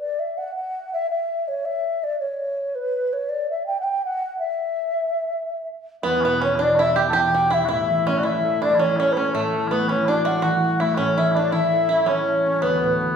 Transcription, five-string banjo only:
6.03 6.23 B3 medium
6.25 6.41 B3 medium
6.42 6.58 C#4 medium
6.59 6.78 D4 medium
6.79 6.97 E4 medium
6.96 7.12 G4 medium
7.13 7.35 G4 loud
7.34 7.50 F#4 medium
7.50 7.67 E4 medium
7.68 8.04 E4 medium
8.07 8.23 C#4 medium
8.23 8.61 E4 medium
8.62 8.78 D4 medium
8.79 8.98 C#4 medium
9.00 9.15 C#4 medium
9.17 9.32 C#4 medium
9.35 9.73 A3 medium
9.71 9.87 B3 medium
9.89 10.10 C#4 medium
10.08 10.24 D4 medium
10.25 10.41 F#4 medium
10.42 10.80 F#4 medium
10.80 10.96 E4 medium
10.97 11.16 C#4 medium
11.18 11.34 E4 medium
11.37 11.52 D4 medium
11.52 11.87 E4 medium
11.89 12.07 E4 medium
12.06 12.58 C#4 medium
12.62 12.97 B3 medium

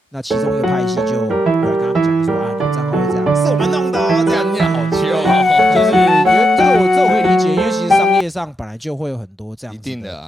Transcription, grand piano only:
0.30 0.44 A3 medium
0.30 0.44 A4 medium
0.30 0.44 C#5 medium
0.46 0.60 A3 medium
0.46 0.60 A4 soft
0.46 0.60 C#5 medium
0.63 0.90 F#3 medium
0.63 0.90 F#4 medium
0.63 0.90 F#5 medium
0.96 1.23 A3 medium
0.96 1.24 A4 medium
0.96 1.24 C#5 medium
1.29 1.43 G3 medium
1.29 1.43 G4 medium
1.29 1.43 A#4 medium
1.46 1.59 E3 medium
1.46 1.59 E4 medium
1.46 1.59 E5 medium
1.62 1.89 G3 medium
1.62 1.89 G4 medium
1.62 1.89 A#4 medium
1.95 2.22 E3 medium
1.95 2.22 E4 medium
1.95 2.22 E5 medium
2.28 2.55 G3 medium
2.28 2.55 G4 medium
2.28 2.55 A#4 medium
2.60 2.88 D3 medium
2.60 2.88 D4 medium
2.60 2.88 D5 medium
2.93 3.07 F#3 medium
2.93 3.07 F#4 medium
2.93 3.07 A4 medium
3.09 3.23 F#3 medium
3.09 3.24 F#4 medium
3.09 3.24 A4 medium
3.26 3.54 D3 medium
3.26 3.54 D4 medium
3.26 3.54 D5 medium
3.59 3.87 F#3 medium
3.59 3.87 F#4 medium
3.59 3.87 A4 medium
3.93 4.07 G3 medium
3.93 4.07 G4 medium
3.93 4.08 B4 medium
4.09 4.23 E3 medium
4.09 4.23 E4 medium
4.09 4.23 E5 medium
4.26 4.53 G3 medium
4.26 4.54 G4 medium
4.26 4.54 B4 medium
4.60 4.87 E3 medium
4.60 4.87 E4 medium
4.60 4.87 E5 medium
4.92 5.19 G3 medium
4.92 5.19 G4 medium
4.92 5.19 A4 medium
5.25 5.39 F#3 medium
5.25 5.39 F#4 medium
5.25 5.39 F#5 medium
5.58 5.72 A3 medium
5.58 5.72 A4 medium
5.58 5.72 C#5 medium
5.75 5.88 A3 medium
5.75 5.89 A4 medium
5.75 5.89 C#5 medium
5.92 6.19 F#3 medium
5.92 6.19 F#4 medium
5.92 6.19 F#5 medium
6.25 6.52 A3 medium
6.25 6.52 A4 medium
6.25 6.52 C#5 medium
6.58 6.72 F#3 medium
6.58 6.72 F#4 medium
6.58 6.72 F#5 medium
6.74 7.01 F#3 medium
6.74 7.01 F#4 medium
6.74 7.01 F#5 medium
7.08 7.21 A3 medium
7.08 7.21 A4 medium
7.08 7.22 C5 medium
7.24 7.51 F#3 medium
7.24 7.51 F#4 medium
7.24 7.51 F#5 medium
7.57 7.84 A3 medium
7.57 7.84 A4 medium
7.57 7.84 C5 medium
7.90 8.17 G3 medium
7.90 8.17 G4 medium
7.90 8.17 G5 medium

